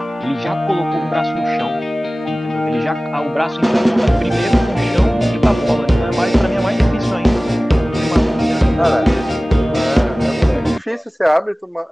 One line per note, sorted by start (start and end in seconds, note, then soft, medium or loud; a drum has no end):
0.00 0.46 F3 medium
0.00 0.23 A#3 medium
0.00 0.50 D4 medium
0.00 0.50 F4 medium
0.00 0.42 A#4 medium
0.00 0.43 D5 medium
0.00 4.03 G5 medium
0.00 0.42 D6 medium
0.23 0.91 A#3 medium
0.44 2.26 D#3 medium
0.44 10.78 A#4 medium
0.44 4.04 D#5 medium
0.44 0.68 F5 loud
0.44 2.25 D#6 medium
0.67 1.13 D#4 medium
0.67 1.11 G5 loud
0.92 1.36 A#3 medium
1.12 1.81 D#4 medium
1.12 1.80 F5 loud
1.36 2.04 A#3 medium
1.59 3.40 G4 medium
1.79 2.49 D#4 medium
1.79 2.26 D#5 medium
2.04 2.72 A#3 medium
2.24 4.07 D#3 medium
2.24 3.61 G5 loud
2.24 4.06 F6 loud
2.50 2.94 D#4 medium
2.73 3.17 A#3 medium
2.95 3.62 D#4 medium
3.18 3.85 A#3 medium
3.40 3.52 F4 medium
3.52 4.12 G4 medium
3.63 4.12 D#4 medium
3.63 snare medium
3.74 snare medium
3.85 4.52 A#3 medium
3.85 snare loud
3.96 snare loud
4.06 4.15 A#1 loud
4.06 4.30 A#2 medium
4.06 4.30 D3 medium
4.06 5.88 F3 medium
4.06 4.30 F3 medium
4.06 5.84 A#3 medium
4.06 4.31 A#3 medium
4.06 5.85 D4 medium
4.06 4.29 D4 medium
4.06 5.85 F4 medium
4.06 5.86 A#4 medium
4.06 7.67 D5 medium
4.06 4.18 F5 loud
4.06 5.87 F5 medium
4.06 7.67 D6 medium
4.06 kick loud
4.06 open hi-hat medium
4.30 4.38 A#1 medium
4.30 4.98 F3 medium
4.30 4.99 A#3 medium
4.30 4.98 D4 medium
4.30 4.74 D4 medium
4.30 4.76 G5 loud
4.30 hi-hat pedal medium
4.30 open hi-hat medium
4.53 4.61 A#1 medium
4.53 4.97 A#3 medium
4.53 kick loud
4.53 snare loud
4.75 4.83 A#1 loud
4.75 5.42 D4 medium
4.75 5.23 F5 loud
4.75 hi-hat pedal medium
4.75 open hi-hat medium
4.97 5.06 A#1 loud
4.97 5.21 A#2 medium
4.97 5.21 D3 loud
4.97 5.21 F3 loud
4.97 5.66 A#3 medium
4.97 5.21 A#3 medium
4.97 5.19 D4 medium
4.97 kick loud
4.97 hi-hat pedal medium
4.97 open hi-hat medium
5.20 5.29 A#1 loud
5.20 5.43 F3 soft
5.20 5.44 A#3 medium
5.20 5.43 D4 medium
5.20 7.02 F4 medium
5.20 5.46 D#5 loud
5.20 hi-hat pedal medium
5.20 open hi-hat medium
5.43 5.51 A#1 loud
5.43 5.88 D3 medium
5.43 5.89 F3 medium
5.43 5.90 A#3 medium
5.43 6.10 D4 medium
5.43 5.90 D4 medium
5.43 5.89 D5 medium
5.43 kick loud
5.43 snare loud
5.43 hi-hat pedal medium
5.43 open hi-hat medium
5.66 5.75 A#1 loud
5.66 6.34 A#3 medium
5.66 hi-hat pedal medium
5.66 open hi-hat medium
5.87 5.97 A#1 loud
5.87 6.11 A#2 medium
5.87 6.12 D3 medium
5.87 7.70 F3 medium
5.87 6.12 F3 medium
5.87 7.66 A#3 medium
5.87 6.11 A#3 loud
5.87 7.66 D4 medium
5.87 6.10 D4 medium
5.87 7.66 F4 medium
5.87 7.67 A#4 medium
5.87 7.21 D5 loud
5.87 7.69 G5 medium
5.87 kick loud
5.87 hi-hat pedal medium
5.87 open hi-hat medium
6.11 6.19 A#1 medium
6.11 6.79 F3 medium
6.11 6.80 A#3 medium
6.11 6.79 D4 medium
6.11 6.56 D4 medium
6.11 hi-hat pedal medium
6.11 open hi-hat medium
6.34 6.42 A#1 loud
6.34 6.80 A#3 medium
6.34 kick loud
6.34 snare loud
6.34 open hi-hat medium
6.57 6.65 A#1 medium
6.57 7.24 D4 medium
6.57 hi-hat pedal medium
6.57 open hi-hat medium
6.79 6.88 A#1 loud
6.79 7.02 A#2 loud
6.79 7.03 D3 loud
6.79 7.03 F3 loud
6.79 7.47 A#3 medium
6.79 7.02 A#3 loud
6.79 7.01 D4 medium
6.79 kick loud
6.79 hi-hat pedal medium
6.79 open hi-hat medium
7.02 7.11 A#1 medium
7.02 7.24 F3 medium
7.02 7.25 A#3 medium
7.02 7.25 D4 medium
7.02 7.75 F4 medium
7.02 hi-hat pedal medium
7.02 open hi-hat medium
7.24 7.33 A#1 loud
7.24 7.47 D3 medium
7.24 7.48 F3 medium
7.24 7.48 A#3 medium
7.24 7.75 D4 medium
7.24 7.46 D4 medium
7.24 kick loud
7.24 snare loud
7.24 hi-hat pedal medium
7.24 open hi-hat medium
7.47 7.56 A#1 loud
7.47 7.72 F3 medium
7.47 8.15 A#3 medium
7.47 7.71 A#3 medium
7.47 7.70 D4 medium
7.47 hi-hat pedal medium
7.47 open hi-hat medium
7.70 7.78 D#2 loud
7.70 9.50 D#3 medium
7.70 7.93 D#3 medium
7.70 7.94 G3 loud
7.70 9.48 A#3 medium
7.70 7.93 A#3 loud
7.70 9.48 D#4 medium
7.70 7.92 D#4 loud
7.70 9.49 G4 medium
7.70 9.49 A#4 medium
7.70 10.78 D#5 medium
7.70 10.78 G5 medium
7.70 10.78 D#6 medium
7.70 kick loud
7.70 hi-hat pedal medium
7.70 open hi-hat medium
7.92 8.01 D#2 loud
7.92 8.60 G3 medium
7.92 8.61 A#3 medium
7.92 8.38 D#4 medium
7.92 8.61 D#4 medium
7.92 hi-hat pedal medium
7.92 open hi-hat medium
8.16 8.24 D#2 medium
8.16 8.61 A#3 medium
8.16 8.40 D#5 medium
8.16 kick loud
8.16 snare loud
8.38 8.46 D#2 medium
8.38 9.05 D#4 medium
8.38 8.64 F5 loud
8.38 hi-hat pedal medium
8.38 open hi-hat medium
8.61 8.69 D#2 loud
8.61 8.83 D#3 medium
8.61 8.84 G3 medium
8.61 9.29 A#3 medium
8.61 8.83 A#3 loud
8.61 8.82 D#4 loud
8.61 9.31 G5 loud
8.61 kick loud
8.61 hi-hat pedal medium
8.61 open hi-hat medium
8.83 8.91 D#2 medium
8.83 9.06 G3 medium
8.83 9.06 A#3 medium
8.83 9.06 D#4 medium
8.83 10.64 G4 medium
8.83 hi-hat pedal medium
8.83 open hi-hat medium
9.06 9.14 D#2 loud
9.06 9.49 D#3 medium
9.06 9.50 G3 medium
9.06 9.52 A#3 medium
9.06 9.73 D#4 medium
9.06 9.51 D#4 medium
9.06 kick loud
9.06 snare loud
9.06 hi-hat pedal medium
9.06 open hi-hat medium
9.28 9.36 D#2 medium
9.28 9.97 A#3 medium
9.28 9.53 F5 loud
9.28 hi-hat pedal medium
9.28 open hi-hat medium
9.50 9.59 D#2 loud
9.50 9.74 D#3 medium
9.50 10.78 D#3 medium
9.50 9.74 G3 medium
9.50 10.78 A#3 medium
9.50 9.74 A#3 medium
9.50 10.78 D#4 medium
9.50 9.72 D#4 medium
9.50 10.78 G4 medium
9.50 10.78 A#4 medium
9.50 9.97 D#5 medium
9.50 kick loud
9.50 hi-hat pedal medium
9.50 open hi-hat medium
9.73 9.82 D#2 medium
9.73 10.20 G3 medium
9.73 10.19 A#3 medium
9.73 10.17 D#4 medium
9.73 10.19 D#4 medium
9.73 hi-hat pedal medium
9.73 open hi-hat medium
9.97 10.05 D#2 medium
9.97 10.42 A#3 medium
9.97 kick loud
9.97 snare loud
10.18 10.27 D#2 loud
10.18 10.40 G3 soft
10.18 10.41 A#3 medium
10.18 10.42 D#4 medium
10.18 10.78 D#4 medium
10.18 hi-hat pedal medium
10.18 open hi-hat medium
10.41 10.50 D#2 medium
10.41 10.64 D#3 loud
10.41 10.65 G3 medium
10.41 10.64 A#3 loud
10.41 10.78 A#3 medium
10.41 10.63 D#4 loud
10.41 kick loud
10.41 hi-hat pedal medium
10.41 open hi-hat medium
10.64 10.73 D#2 loud
10.64 10.78 G3 medium
10.64 10.78 A#3 medium
10.64 10.78 D#4 medium
10.64 10.77 F4 medium
10.64 hi-hat pedal medium
10.64 open hi-hat medium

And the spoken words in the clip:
ele já colocou hum. o braço no chão. entendeu? Ele já ah, o braço entrou em contato primeiro com o chão do que com a bola. Então é mais para mim é mais difícil ainda você marcar um pênalti no lance desse. É, Cara, é é muito muito técnico. difícil ser árbitro, mano.